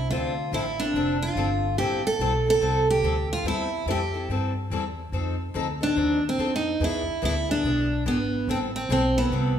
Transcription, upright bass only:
0.10 D2
0.52 A1
0.94 F1
1.35 G1
1.77 A1
2.19 B1
2.60 C2
3.02 D2
3.44 E2
3.86 F2
4.29 G2
4.70 E2
5.12 F2
5.55 D2
5.96 D#2
6.38 F2
6.80 E2
7.07 muted upright bass stroke
7.23 D2
7.64 B1
8.06 G#1
8.47 A1
8.89 B1
9.31 C2

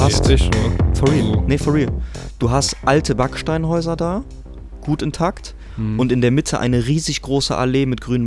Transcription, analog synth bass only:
0.13 F1
0.40 F1
0.80 F1
1.06 F1
1.60 F1
2.14 F1
2.56 F2
2.83 C2
2.96 C2
3.23 C2
3.77 C2
4.18 C2
4.45 C2
4.72 C2
5.12 C2
5.39 C2
5.93 C2
6.47 C2

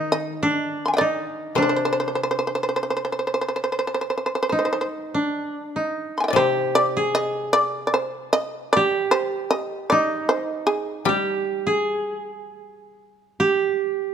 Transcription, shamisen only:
0.12 D#5
0.86 G#5 C6
0.94 D#5 G5
0.98 D5
1.56 C5
1.62 C5
1.69 C5
1.76 C5
1.85 C5
1.93 C5
2.00 C5
2.08 C5
2.15 C5
2.23 C5
2.31 C5
2.39 C5
2.47 C5
2.55 C5
2.63 C5
2.69 C5
2.76 C5
2.83 C5
2.90 C5
2.97 C5
3.05 C5
3.12 C5
3.19 C5
3.27 C5
3.34 C5
3.41 C5
3.48 C5
3.56 C5
3.64 C5
3.72 C5
3.79 C5
3.87 C5
3.94 C5
4.01 C5
4.10 C5
4.17 C5
4.26 C5
4.35 C5
4.43 C5
4.49 C5
4.59 C5
4.65 C5
4.73 C5
4.81 C5
6.18 G#5 C6
6.24 G5
6.28 D5 D#5
6.36 C5
6.75 D5
7.15 D#5
7.53 D5
7.87 D5
7.94 C5
8.33 D#5
8.73 D5
9.11 C5
9.51 D#5
9.90 D5
10.29 C5
10.67 G#4
11.06 G4

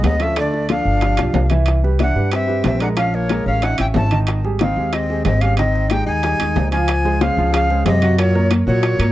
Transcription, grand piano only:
Already playing: G#3 G#4 B4
0.20 F3 F4 A4
0.37 D3 D4 D5
0.69 F3 F4 A4
1.02 F3 F4 G4
1.18 F3 F4 G4
1.50 E3 E4 E5
1.84 G3 G4 B4
2.00 E3 E4 E5
2.15 G3 G4 B4
2.47 G3 G4 B4
2.81 G#3 G#4 A#4
2.97 F3 F4 F5
3.30 G#3 G#4 A#4
3.62 C#4 C#5 E5
3.79 C#4 C#5 E5
4.12 D#3 D#4 D#5
4.44 G3 G4 G#4
4.61 D#3 D#4 D#5
4.77 G#3 G4 G#4
5.10 G#3 G4 G#4
5.42 G3 G4 G#4
5.59 D#3 D#4 D#5
5.91 G#3 G4 G#4
6.24 G3 G4 G#4
6.40 G#3 D#4 G#4
6.73 F3 F4 F5
7.05 G#3 G#4 C5
7.22 G#3 G#4 C5
7.38 F3 F4 F5
7.70 G#3 G#4 C5
8.03 F#3 F#4 F#5
8.18 F#3 F#4 F#5
8.35 A#3 A#4 C#5
8.68 F#3 F#4 F#5
9.01 A#3 A#4 C#5

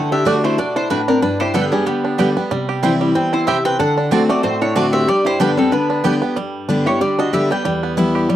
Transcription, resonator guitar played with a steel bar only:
Already playing: A4
0.12 G4
0.27 F#4
0.45 E4
0.58 F#4
0.76 E4
0.91 D4
1.08 C4
1.23 D4
1.41 E4
1.55 D4
1.73 B3
1.88 B3
3.16 C5
3.33 E4
3.48 G4
3.65 B4
3.79 A4
4.29 F#4
4.43 F#4
4.61 E4
4.76 F#4
4.93 G4
5.07 G4
5.25 E4
5.40 D4
5.57 C4
5.72 D4
6.86 E4
7.01 G4
7.19 F#4
7.33 G4
7.51 B4

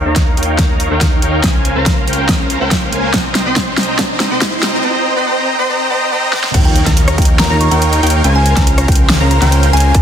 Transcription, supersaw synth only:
0.06 D#4 A#4 C#5 F5 A#5
0.37 D#4 A#4 C#5 F5 G5
0.69 D#4 A#4 C#5 F5 A#5
0.91 D#4 A#4 C#5 F5 G5
1.22 D#4 A#4 C#5 F5 G5
1.43 C#4 A#4 C5 F5 G#5
1.76 C#4 A#4 C5 F5 A#5
2.07 C#4 A#4 C5 F5 G5
2.39 C#4 A#4 C5 F5 A#5
2.61 C#4 A#4 C5 F5 G5
2.92 C#4 A#4 C5 F5 G#5
3.14 C4 C5 D#5 G5 A#5
3.46 C4 C5 D#5 G5 C6
3.77 C4 C5 D#5 G5 A#5
3.99 C4 C5 D#5 G5 A#5
4.31 C4 C5 D#5 G5 C6
4.63 C4 C5 D#5 G5 A#5
4.84 C4 C5 D#5 G5 A#5
5.16 C4 C5 D#5 G5 C6
5.26 C4 C5 D#5 G5 A#5
5.59 C4 C5 D#5 G5 C6
5.69 C4 C5 D#5 G5 A#5
5.90 C4 C5 D#5 G5 A#5
6.12 C4 C5 D#5 G5 A#5
6.33 C4 C5 D#5 G5 A#5
6.54 D#4 A#4 C#5 F5 G5
6.86 D#4 A#4 C#5 F5 A#5
7.18 D#4 A#4 C#5 F5 G5
7.50 D#4 A#4 C#5 F5 A#5
7.71 D#4 A#4 C#5 F5 G5
8.03 D#4 A#4 C#5 F5 G5
8.24 C#4 A#4 C5 F5 G#5
8.57 C#4 A#4 C5 F5 A#5
8.88 C#4 A#4 C5 F5 G5
9.20 C#4 A#4 C5 F5 A#5
9.42 C#4 A#4 C5 F5 G5
9.73 C#4 A#4 C5 F5 G#5
9.95 C4 C5 D#5 G5 A#5

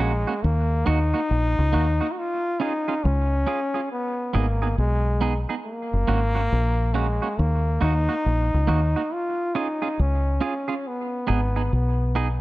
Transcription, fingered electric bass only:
Already playing: A#1
0.44 D#2
0.88 D#2
1.31 A#1
1.59 C#2
1.75 D#2
3.05 C#2
4.35 G#1
4.78 B1
5.93 F#1
6.09 G#1
6.52 A#1
7.39 D#2
7.82 D#2
8.26 A#1
8.54 C#2
8.69 D#2
9.99 C#2
11.30 G#1
11.73 B1

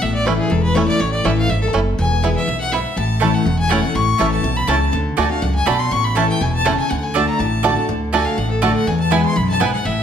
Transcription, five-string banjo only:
0.27 A3 C#4 E4
0.77 A3 C#4 E4
1.25 A3 C#4 E4
1.74 A3 C#4 E4
2.24 B3 E4
2.73 B3 E4
3.22 A3 C#4 E4
3.71 A3 C#4 E4
4.20 A3 C#4 E4
4.69 A3 C#4 E4
5.18 A3 D4 F#4
5.67 A3 D4 F#4
6.17 A3 C#4 E4
6.66 A3 C#4 E4
7.15 A3 D4 F#4
7.64 A3 D4 F#4
8.13 A3 D4 F#4
8.62 A3 D4 F#4
9.12 B3 E4
9.61 B3 E4

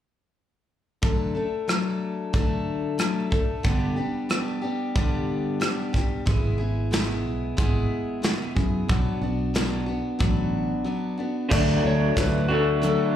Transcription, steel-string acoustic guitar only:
1.02 D3 F#3 A3 D4 A4
1.35 A3 D4 A4
1.68 F#3 A3 D4 A4
2.33 D3 F#3 A3 D4 A4
2.98 F#3 A3 D4 A4
3.31 A3 D4 A4
3.63 G2 D3 G3 B3 D4 G4
3.96 G3 B3 D4 G4
4.29 G3 B3 D4 G4
4.62 G3 B3 D4 G4
4.95 G2 D3 G3 B3 D4 G4
5.60 G3 B3 D4 G4
5.93 G3 B3 D4 G4
6.26 G#3 B3 E4 G#4
6.58 B3 E4 G#4
6.91 G#3 B3 E4 G#4
7.57 G#3 B3 E4 G#4
8.22 G#3 B3 E4 G#4
8.55 B3 E4 G#4
8.88 B2 F#3 B3 D4 F#4
9.21 B3 D4 F#4
9.54 F#3 B3 D4 F#4
9.86 B3 D4 F#4
10.19 B2 F#3 B3 D4 F#4
10.84 F#3 B3 D4 F#4
11.18 B3 D4 F#4
11.50 D3 F#3 A3 D4 F#4
12.16 F#3 A3 D4 F#4
12.48 A3 D4 F#4
12.82 D3 F#3 A3 D4 F#4

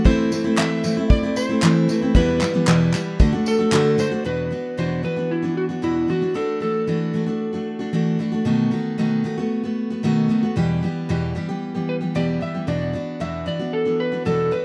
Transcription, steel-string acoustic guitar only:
0.04 E3 A3 C4 E4
0.31 E3 A3 C4 E4
0.44 A3 C4 E4
0.57 E3 A3 C4 E4
0.84 E3 A3 C4 E4
0.97 A3 C4 E4
1.23 A3 C4 E4
1.49 A3 C4 E4
1.63 E3 A3 C4 E4
1.88 E3 A3 C4 E4
2.02 A3 C4 E4
2.15 E2 B2 E3 G3 B3 E4
2.41 E3 G3 B3 E4
2.54 E3 G3 B3 E4
2.67 E2 B2 E3 G3 B3 E4
2.93 E3 G3 B3 E4
3.19 D3 A3 D4 F#4
3.32 A3 D4 F#4
3.59 A3 D4 F#4
3.72 D3 A3 D4 F#4
3.98 D3 A3 D4 F#4
4.11 A3 D4 F#4
4.24 E2 B2 E3 B3 D4 F#4
4.50 E3 B3 D4 F#4
4.77 E2 B2 E3 B3 D4 F#4
5.03 E3 B3 D4 F#4
5.16 E3 B3 D4 F#4
5.42 E3 B3 D4 F#4
5.69 E3 B3 D4 F#4
5.82 E2 B2 E3 B3 D4 F#4
6.08 E3 B3 D4 F#4
6.21 E3 B3 D4 F#4
6.34 E3 A3 D4 F#4
6.60 E3 A3 D4 F#4
6.87 E3 A3 D4 F#4
7.14 E3 A3 D4 F#4
7.26 A3 D4 F#4
7.53 A3 D4 F#4
7.79 A3 D4 F#4
7.93 E3 A3 D4 F#4
8.19 E3 A3 D4 F#4
8.32 A3 D4 F#4
8.45 B2 D#3 A3 B3 F#4
8.71 D#3 A3 B3 F#4
8.98 B2 D#3 A3 B3 F#4
9.24 D#3 A3 B3 F#4
9.38 A3 B3 F#4
9.63 A3 B3 F#4
9.90 A3 B3 F#4
10.03 B2 D#3 A3 B3 F#4
10.29 D#3 A3 B3 F#4
10.43 A3 B3 F#4
10.56 E2 B2 E3 G3 B3 G4
10.83 E3 G3 B3 G4
11.09 E2 B2 E3 G3 B3 G4
11.35 E3 G3 B3 G4
11.49 E3 G3 B3 G4
11.74 E3 G3 B3 G4
12.01 E3 G3 B3 G4
12.15 E2 B2 E3 G3 B3 G4
12.41 E3 G3 B3 G4
12.54 E3 G3 B3 G4
12.67 E2 B2 E3 B3 D4 F#4
12.93 E3 B3 D4 F#4
13.20 E2 B2 E3 B3 D4 F#4
13.46 E3 B3 D4 F#4
13.59 E3 B3 D4 F#4
13.85 E3 B3 D4 F#4
14.12 E3 B3 D4 F#4
14.25 E2 B2 E3 B3 D4 F#4
14.51 E3 B3 D4 F#4

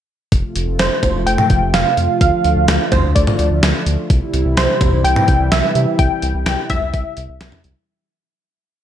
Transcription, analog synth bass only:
0.32 F1
0.56 F1
0.68 F1
0.79 F1
1.03 F1
1.15 F1
1.27 F1
1.50 F1
1.62 F1
1.74 F1
1.97 F2
2.21 D2
2.45 D2
2.56 D2
2.68 D2
2.92 D2
3.04 D2
3.16 D2
3.39 D2
3.51 D2
3.63 D2
3.86 D2
4.10 C2
4.34 C2
4.45 C2
4.57 C2
4.81 C2
4.93 C2
5.04 C2
5.28 C2
5.40 C2
5.52 C2
5.75 C3
5.99 C2
6.23 C2
6.34 C2
6.46 C2
6.70 C2
6.82 C2
6.94 C2
7.17 C2
7.29 C2
7.41 C2
7.64 C2

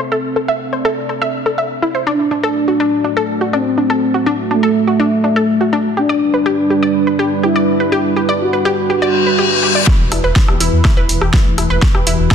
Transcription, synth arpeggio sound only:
0.12 A4
0.36 A4
0.48 E5
0.73 C5
0.85 A4
1.09 A4
1.22 E5
1.46 A4
1.58 E5
1.82 E4
1.95 C5
2.07 D4
2.31 D4
2.43 A4
2.68 F#4
2.80 D4
3.04 D4
3.17 A4
3.41 F#4
3.53 D4
3.78 D4
3.90 A4
4.14 F#4
4.26 D4
4.51 D4
4.63 A4
4.87 F#4
5.00 D4
5.24 D4
5.36 A4
5.61 F#4
5.73 D4
5.97 G4
6.09 D5
6.34 B4
6.46 G4
6.70 G4
6.83 D5
7.07 B4
7.19 G4
7.43 G4
7.56 D5
7.80 B4
7.92 G4
8.16 G4
8.29 D5
8.53 B4
8.65 G4
8.90 G4
9.02 D5
9.26 B4
9.39 G4
9.63 G4
9.75 D5
9.87 E4
10.12 E4
10.24 B4
10.48 G4
10.60 E4
10.85 E4
10.97 B4
11.21 G4
11.34 E4
11.58 E4
11.70 B4
11.95 G4
12.07 E4
12.31 E4

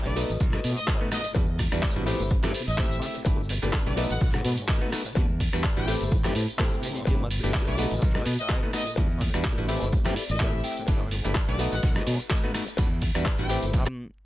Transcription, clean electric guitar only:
0.16 F#4 A4 B4 D#5
0.52 F#4 A4 B4 D#5
0.87 F#4 A4 B4 D#5
1.24 muted clean electric guitar stroke
1.35 muted clean electric guitar stroke
1.48 muted clean electric guitar stroke
1.82 E4 G4 B4 D5
2.06 E4 G4 A4 C5
2.43 E4 G4 A4 C5
2.77 E4 G4 A4 C5
3.14 muted clean electric guitar stroke
3.25 muted clean electric guitar stroke
3.38 muted clean electric guitar stroke
3.72 E4 G4 B4 D5
3.96 F#4 A4 B4 D#5
4.33 F#4 A4 B4 F#5
4.68 F#4 A4 B4 D#5
5.05 muted clean electric guitar stroke
5.15 muted clean electric guitar stroke
5.29 muted clean electric guitar stroke
5.63 E4 G4 B4 D5
5.87 E4 G4 A4 C5
6.24 E4 G4 A4 C5
6.58 E4 G4 A4 C5
6.95 muted clean electric guitar stroke
7.05 muted clean electric guitar stroke
7.19 muted clean electric guitar stroke
7.53 E4 G4 B4 D5
7.77 F#4 A4 B4 D#5
8.14 F#4 A4 B4 D#5
8.49 F#4 A4 B4 D#5
8.85 muted clean electric guitar stroke
8.96 muted clean electric guitar stroke
9.09 muted clean electric guitar stroke
9.44 E4 G4 B4 D5
9.68 E4 G4 A4 C5
10.04 E4 G4 A4 C5
10.16 D5
10.39 E4 G4 A4 C5 E5
10.64 G5
10.76 muted clean electric guitar stroke
10.87 muted clean electric guitar stroke
11.00 muted clean electric guitar stroke
11.34 E4 G4 B4 D5
11.58 F#4 A4 B4 D#5
11.95 F#4 A4 B4 D#5
12.30 F#4 A4 B4 D#5
12.66 muted clean electric guitar stroke
12.77 muted clean electric guitar stroke
12.90 muted clean electric guitar stroke
13.25 E4 G4 B4 D5
13.49 E4 G4 A4 C5
13.86 E4

